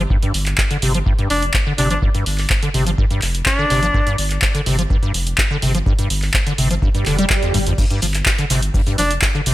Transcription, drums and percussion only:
0.10 kick
0.23 closed hi-hat
0.34 open hi-hat
0.46 clap, closed hi-hat
0.58 kick, clap
0.71 closed hi-hat
0.82 open hi-hat
0.94 closed hi-hat
1.06 kick
1.19 closed hi-hat
1.30 open hi-hat
1.42 closed hi-hat
1.54 kick, clap
1.78 open hi-hat
1.91 closed hi-hat
2.02 kick
2.15 closed hi-hat
2.26 open hi-hat
2.38 clap, open hi-hat
2.50 kick, clap
2.63 closed hi-hat
2.74 open hi-hat
2.87 closed hi-hat
2.98 kick
3.11 closed hi-hat
3.22 clap, open hi-hat
3.35 closed hi-hat
3.46 kick, clap
3.70 open hi-hat
3.83 closed hi-hat
3.94 kick
4.07 closed hi-hat
4.18 open hi-hat
4.30 clap, closed hi-hat
4.42 kick, clap
4.55 closed hi-hat
4.66 open hi-hat
4.79 closed hi-hat
4.90 kick
5.03 closed hi-hat
5.14 open hi-hat
5.27 closed hi-hat
5.38 kick, clap
5.62 open hi-hat
5.75 closed hi-hat
5.86 kick
5.99 closed hi-hat
6.10 open hi-hat
6.22 clap, open hi-hat
6.34 kick, clap
6.47 closed hi-hat
6.58 open hi-hat
6.71 closed hi-hat
6.82 kick
6.95 closed hi-hat
7.06 clap, open hi-hat
7.19 closed hi-hat
7.30 kick, clap
7.43 closed hi-hat
7.54 open hi-hat
7.67 closed hi-hat
7.78 kick, crash, tambourine, cabasa
7.91 closed hi-hat, cabasa
8.02 open hi-hat, tambourine, cabasa
8.14 clap, closed hi-hat, cabasa
8.26 kick, snare, clap, tambourine, cabasa
8.38 closed hi-hat, cabasa
8.50 snare, open hi-hat, tambourine, cabasa
8.62 closed hi-hat, cabasa
8.74 kick, open hi-hat, cabasa
8.87 closed hi-hat, cabasa
8.98 open hi-hat, tambourine, cabasa
9.11 closed hi-hat, cabasa
9.22 kick, snare, clap, tambourine, cabasa
9.35 cabasa
9.46 open hi-hat, tambourine, cabasa

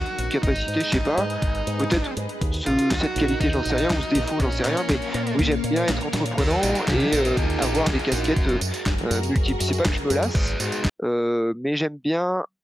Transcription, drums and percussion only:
0.06 closed hi-hat
0.19 closed hi-hat
0.31 closed hi-hat
0.43 kick, closed hi-hat
0.56 closed hi-hat
0.68 closed hi-hat
0.80 closed hi-hat
0.93 kick, snare, clap, closed hi-hat
1.05 closed hi-hat
1.18 closed hi-hat
1.30 closed hi-hat
1.42 kick, closed hi-hat
1.55 closed hi-hat
1.67 closed hi-hat
1.80 closed hi-hat
1.92 kick, snare, clap, closed hi-hat
2.04 closed hi-hat
2.17 closed hi-hat
2.29 closed hi-hat
2.41 kick, closed hi-hat
2.54 closed hi-hat
2.66 closed hi-hat
2.79 closed hi-hat
2.91 kick, snare, clap, closed hi-hat
3.04 closed hi-hat
3.16 closed hi-hat
3.28 closed hi-hat
3.41 kick, closed hi-hat
3.53 closed hi-hat
3.66 closed hi-hat
3.78 closed hi-hat
3.90 kick, snare, clap, closed hi-hat
4.03 closed hi-hat
4.15 closed hi-hat
4.27 closed hi-hat
4.40 kick, closed hi-hat
4.52 closed hi-hat
4.65 clap, closed hi-hat
4.77 closed hi-hat
4.89 kick, snare, clap, closed hi-hat
5.02 closed hi-hat
5.14 closed hi-hat
5.27 closed hi-hat
5.39 kick, snare, closed hi-hat
5.52 closed hi-hat
5.64 closed hi-hat
5.76 closed hi-hat
5.89 snare, clap, closed hi-hat
6.01 closed hi-hat
6.13 snare, closed hi-hat
6.26 closed hi-hat
6.38 kick, closed hi-hat, tambourine, crash
6.51 closed hi-hat
6.63 closed hi-hat, tambourine
6.75 closed hi-hat, tambourine
6.88 kick, snare, clap, closed hi-hat, tambourine
7.00 closed hi-hat
7.13 closed hi-hat, tambourine
7.25 closed hi-hat, tambourine
7.37 kick, closed hi-hat, tambourine
7.50 closed hi-hat
7.62 closed hi-hat, tambourine
7.75 closed hi-hat, tambourine
7.87 kick, snare, clap, closed hi-hat, tambourine
7.99 closed hi-hat
8.12 closed hi-hat, tambourine
8.24 closed hi-hat, tambourine
8.36 kick, closed hi-hat, tambourine
8.49 closed hi-hat
8.61 closed hi-hat, tambourine
8.74 closed hi-hat, tambourine
8.86 kick, snare, clap, closed hi-hat, tambourine
8.98 closed hi-hat
9.11 closed hi-hat, tambourine
9.23 closed hi-hat, tambourine
9.36 kick, closed hi-hat, tambourine
9.48 closed hi-hat
9.60 closed hi-hat, tambourine
9.73 closed hi-hat, tambourine
9.85 kick, snare, clap, closed hi-hat, tambourine
9.98 closed hi-hat
10.10 closed hi-hat, tambourine
10.23 closed hi-hat, tambourine
10.35 kick, closed hi-hat, tambourine
10.47 closed hi-hat
10.60 closed hi-hat, tambourine
10.72 closed hi-hat, tambourine
10.85 kick, snare, clap, closed hi-hat, tambourine

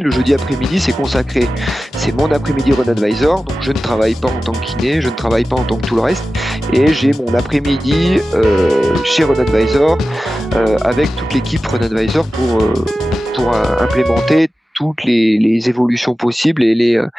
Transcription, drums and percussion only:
0.12 kick, closed hi-hat
0.26 closed hi-hat
0.38 closed hi-hat
0.52 closed hi-hat
0.64 kick, snare
0.77 closed hi-hat
0.89 closed hi-hat
1.04 snare, closed hi-hat
1.15 kick, closed hi-hat
1.29 closed hi-hat
1.41 kick, closed hi-hat
1.56 closed hi-hat
1.68 kick, snare
1.82 closed hi-hat
1.93 closed hi-hat
2.08 closed hi-hat
2.19 kick, closed hi-hat
2.34 closed hi-hat
2.46 closed hi-hat
2.59 closed hi-hat
2.71 kick, snare
2.84 closed hi-hat
2.97 closed hi-hat
3.11 closed hi-hat
3.23 kick, closed hi-hat
3.37 closed hi-hat
3.49 kick, closed hi-hat
3.64 closed hi-hat
3.75 kick, snare
3.90 closed hi-hat
4.01 open hi-hat
4.16 closed hi-hat
4.27 kick, closed hi-hat
4.42 closed hi-hat
4.54 closed hi-hat
4.67 closed hi-hat
4.79 kick, snare
4.92 closed hi-hat
5.05 closed hi-hat
5.19 closed hi-hat
5.31 kick, closed hi-hat
5.45 closed hi-hat
5.57 kick, closed hi-hat
5.72 closed hi-hat
5.83 kick, snare
5.97 closed hi-hat
6.09 open hi-hat
6.23 closed hi-hat
6.35 kick, closed hi-hat
6.50 closed hi-hat
6.62 closed hi-hat
6.75 closed hi-hat
6.87 kick, snare
7.00 closed hi-hat
7.13 closed hi-hat
7.27 closed hi-hat
7.39 kick, closed hi-hat
7.52 closed hi-hat
7.65 kick, closed hi-hat
7.80 closed hi-hat
7.91 kick, snare
8.06 closed hi-hat
8.17 open hi-hat
8.32 closed hi-hat
8.43 kick, crash
8.58 closed hi-hat
8.70 closed hi-hat
8.83 closed hi-hat
8.95 kick, snare
9.09 closed hi-hat
9.21 closed hi-hat
9.35 closed hi-hat
9.47 kick, closed hi-hat
9.61 closed hi-hat
9.73 kick, closed hi-hat
9.88 closed hi-hat
10.00 kick, snare
10.14 closed hi-hat
10.26 open hi-hat
10.40 closed hi-hat
10.52 kick, closed hi-hat
10.67 closed hi-hat
10.78 closed hi-hat
10.92 closed hi-hat
11.04 kick, snare
11.17 closed hi-hat
11.30 closed hi-hat
11.45 snare, closed hi-hat
11.56 kick, closed hi-hat
11.70 closed hi-hat
11.83 kick, closed hi-hat
11.97 closed hi-hat
12.08 kick, snare
12.23 closed hi-hat
12.34 open hi-hat
12.49 closed hi-hat
12.60 kick, closed hi-hat
12.75 closed hi-hat
12.87 closed hi-hat
13.00 closed hi-hat
13.12 kick, snare
13.26 closed hi-hat
13.39 closed hi-hat
13.53 snare, closed hi-hat
13.64 kick, closed hi-hat
13.78 closed hi-hat
13.90 kick, closed hi-hat
14.06 closed hi-hat
14.16 kick, snare
14.31 closed hi-hat

